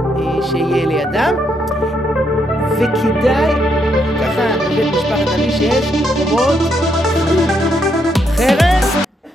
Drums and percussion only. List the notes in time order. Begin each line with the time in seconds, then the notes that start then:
8.15 kick, snare, closed hi-hat
8.26 closed hi-hat
8.38 open hi-hat
8.49 snare, closed hi-hat
8.60 kick, closed hi-hat
8.71 closed hi-hat
8.82 open hi-hat
8.93 closed hi-hat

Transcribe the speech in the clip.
אה, שיהיה לידם, וכדאי, ככה בבית משפחת לביא שיש מקומות קבועים. אחרת